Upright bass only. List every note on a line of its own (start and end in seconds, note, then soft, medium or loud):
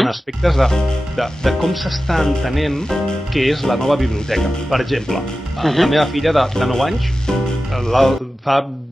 0.34 0.93 C2 medium
1.07 1.37 D#2 medium
1.44 1.73 D#2 medium
1.80 2.39 C2 medium
2.54 2.83 D#2 medium
2.89 3.19 F2 medium
3.26 3.85 A#1 medium
3.99 4.29 D2 loud
4.36 4.66 D2 medium
4.73 5.32 A#1 medium
5.45 5.75 D2 loud
5.82 6.12 D2 medium
6.20 6.78 G1 medium
6.93 7.22 B1 medium
7.30 7.59 B1 medium
7.66 8.18 G1 medium